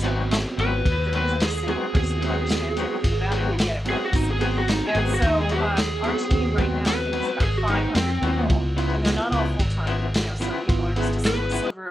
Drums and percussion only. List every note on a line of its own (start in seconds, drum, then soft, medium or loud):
0.04 ride medium
0.31 snare medium
0.31 ride medium
0.59 ride medium
0.85 kick medium
0.85 ride medium
1.13 ride medium
1.40 snare loud
1.40 ride medium
1.68 ride medium
1.95 kick loud
1.95 ride medium
2.22 ride medium
2.49 snare medium
2.49 ride medium
2.77 ride medium
3.04 kick medium
3.04 ride medium
3.32 ride medium
3.59 snare loud
3.59 ride medium
3.85 ride medium
4.13 kick loud
4.13 ride medium
4.41 ride medium
4.68 snare loud
4.68 ride medium
4.95 ride medium
5.22 kick medium
5.22 ride medium
5.49 ride medium
5.77 snare loud
5.77 ride medium
6.04 ride medium
6.30 kick medium
6.30 ride medium
6.58 kick medium
6.58 ride medium
6.85 snare loud
6.85 ride medium
7.13 ride medium
7.40 kick medium
7.40 ride medium
7.68 ride medium
7.95 snare loud
7.95 ride medium
8.23 ride medium
8.50 kick loud
8.50 ride medium
8.78 ride medium
9.05 snare loud
9.05 ride medium
9.32 ride medium
9.59 kick medium
9.59 ride medium
9.87 ride medium
10.14 snare loud
10.14 ride medium
10.42 ride medium
10.69 kick loud
10.69 ride medium
10.96 ride medium
11.24 snare medium
11.24 ride medium
11.51 ride medium